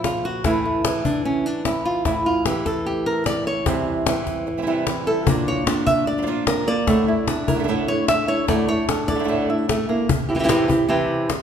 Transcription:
Already playing: nylon-string guitar A#2 F3 A#3
0.04 nylon-string guitar F4, cajon slap
0.24 nylon-string guitar F#4, cajon slap
0.44 nylon-string guitar A2 E3 A3 E4, cajon bass, cajon slap
0.66 nylon-string guitar A3
0.85 nylon-string guitar E3, cajon slap
1.05 nylon-string guitar D4, cajon bass
1.25 nylon-string guitar C#4
1.46 nylon-string guitar D4
1.65 nylon-string guitar E4, cajon slap
1.85 nylon-string guitar F4, cajon slap
2.05 nylon-string guitar A2 E4, cajon bass, cajon slap
2.26 nylon-string guitar F4
2.46 nylon-string guitar E3 G4, cajon slap
2.66 nylon-string guitar A4, cajon bass, cajon slap
2.86 nylon-string guitar G4
3.06 nylon-string guitar A#4
3.26 nylon-string guitar D5, cajon slap
3.46 nylon-string guitar C#5, cajon slap
3.66 nylon-string guitar C3 E3 G3 C4 E4 C5, cajon bass, cajon slap
4.06 nylon-string guitar E3 G3 C4 E4, cajon slap
4.27 cajon bass, cajon slap
4.47 muted nylon-string guitar stroke
4.58 nylon-string guitar E3 G3 C4 E4
4.62 nylon-string guitar E3 G3 C4 E4
4.67 nylon-string guitar C3 E3 G3 C4 E4
4.87 nylon-string guitar E3 G3 C4 E4, cajon slap
5.06 nylon-string guitar G3 C4 E4 A4, cajon slap
5.26 nylon-string guitar A#2 F3 A#3 D4 F4 A#4, cajon bass
5.48 nylon-string guitar C#5
5.66 nylon-string guitar A#3 D4 F4 D5, cajon slap
5.87 nylon-string guitar E5, cajon bass
6.07 nylon-string guitar D5, muted nylon-string guitar stroke
6.18 nylon-string guitar F3 A#3 D4 F4
6.22 nylon-string guitar F3 A#3 D4 F4
6.27 nylon-string guitar A#2 F3 A#3 D4 F4
6.47 nylon-string guitar F3 A#3 D4 F4 A#4, cajon slap
6.67 nylon-string guitar A#3 D4 F4 D5, cajon slap
6.87 nylon-string guitar A2 D3 A3 D4 E4, cajon bass, cajon slap
7.07 nylon-string guitar A3 D4 E4
7.28 nylon-string guitar D4, muted nylon-string guitar stroke, cajon slap
7.48 nylon-string guitar A3 D4 E4 A#4, cajon bass
7.55 nylon-string guitar D3 A3 D4 E4
7.59 nylon-string guitar D3 A3 D4 E4
7.64 nylon-string guitar D3 A3 D4 E4
7.68 nylon-string guitar A2 D3 A3 D4 E4 A4
7.88 nylon-string guitar A3 D4 E4 C#5
8.08 nylon-string guitar E5, muted nylon-string guitar stroke, cajon slap
8.27 nylon-string guitar A3 D4 E4 C#5
8.47 nylon-string guitar A2 D3 A3 D4 E4 D5, cajon bass, cajon slap
8.68 nylon-string guitar A3 D4 E4 C#5
8.88 nylon-string guitar D4 A4, muted nylon-string guitar stroke, cajon slap
9.08 nylon-string guitar A3 D4 E4 D5, cajon bass, cajon slap
9.15 nylon-string guitar D3 A3 D4 E4
9.19 nylon-string guitar D3 A3 D4 E4
9.24 nylon-string guitar D3 A3 D4 E4
9.28 nylon-string guitar A2 D3 A3 D4 E4
9.49 nylon-string guitar A3 D4 E4 E5
9.68 nylon-string guitar A3, muted nylon-string guitar stroke, cajon slap
9.89 nylon-string guitar A3 A#3 D4 E4, cajon slap
10.09 muted nylon-string guitar stroke, cajon bass
10.29 nylon-string guitar C4 E4 G4
10.35 nylon-string guitar E3 C4 E4 G4
10.39 nylon-string guitar E3 C4 E4 G4
10.44 nylon-string guitar E3 C4 E4 G4
10.49 nylon-string guitar C3 E3 C4 E4 G4, cajon slap
10.68 nylon-string guitar C4 E4 G4, cajon bass
10.89 nylon-string guitar C3 E3 C4 E4 G4
11.29 muted nylon-string guitar stroke, cajon slap

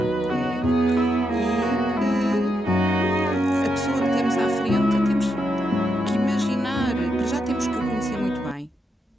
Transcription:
Already playing: felt piano D#2 D#3 B3 F#4, cello F#3, harmonium F#3 F#4 D#5, viola B4
0.30 felt piano B3, viola F#4
0.63 felt piano E2, cello B3, viola G#4, harmonium G#4 E5
0.96 viola E4, felt piano G#4
1.29 cello A#3, felt piano E4, viola G#4
1.62 felt piano B2, viola F#4
1.96 cello G#3, viola E4, felt piano E4
2.32 viola G#4, felt piano G#4
2.66 felt piano F#2, harmonium A#3 F#4 C#5, cello D#4, viola F#4
3.01 felt piano F#4, viola G#4
3.32 cello C#4, felt piano C#4, viola A#4
3.67 felt piano C#3
4.00 cello A#3, felt piano C#4, viola F#4
4.36 felt piano F#4
4.68 felt piano C#2, cello G#3, harmonium G#3 E4, viola E4
5.02 viola C#4, felt piano E4
5.35 cello F#3, felt piano C#4, viola E4
5.71 felt piano G#2
6.06 cello G#3, felt piano C#4, viola F#4
6.40 felt piano E4, viola E4
6.73 felt piano D#2, harmonium F#3 F#4 B4, cello B3, viola D#4
7.11 felt piano F#4
7.46 felt piano B3, viola E4
7.80 felt piano D#3, viola F#4
8.15 felt piano B3, viola D#4

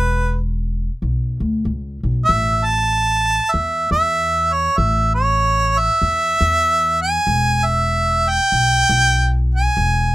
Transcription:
Already playing: upright bass E1, harmonica B4
1.02 upright bass B1
1.40 upright bass D2
1.65 upright bass C#2
2.03 upright bass B1
2.25 harmonica E5
2.29 upright bass A1
2.65 harmonica A5
3.52 upright bass E2, harmonica E5
3.91 upright bass E2, harmonica E5
4.53 harmonica C#5
4.78 upright bass A1, harmonica E5
5.15 harmonica C#5
5.78 harmonica E5
6.02 upright bass E2
6.41 upright bass E2
7.02 harmonica G#5
7.27 upright bass E1
7.65 harmonica E5
8.30 harmonica G5
8.52 upright bass B1
8.89 upright bass B1
9.55 harmonica G#5
9.77 upright bass E1

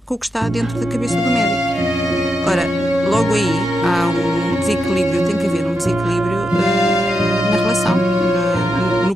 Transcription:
0.41 felt piano A#1, ambient pad F3 F4 C#5, viola C#4
0.75 felt piano F4 C#5
1.09 felt piano F3 F4 C#5, violin section F5
1.43 felt piano F4 C#5
1.77 felt piano F2, violin section D#5
2.11 felt piano F4 C#5
2.45 felt piano F3 F4 C#5, violin section C#5
2.80 felt piano F4 C#5
3.13 felt piano A#1, violin section A#4
3.47 felt piano F4 C#5
3.81 felt piano F3 F4 C#5
4.16 felt piano F4 C#5
4.49 felt piano F2, violin section C#5
4.84 felt piano F4 C#5
5.18 felt piano F3 F4 C#5
5.51 felt piano F4 C#5
5.84 felt piano A#1, ambient pad F#3 F4 C#5, viola F4
6.18 felt piano F4 C#5
6.51 felt piano F#3 F4 C#5, violin section F5
6.86 felt piano F4 C#5
7.19 felt piano A#1, violin section D#5
7.52 felt piano F4 C#5
7.87 felt piano F#3 F4 C#5, violin section C#5
8.20 felt piano F4 C#5
8.54 felt piano A#1, violin section A#4
8.88 felt piano F4 C#5

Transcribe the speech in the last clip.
com o que está dentro da cabeça do médico. Ora, logo aí há um desequilíbrio, tem que haver um desequilíbrio uh, na relação, no, no,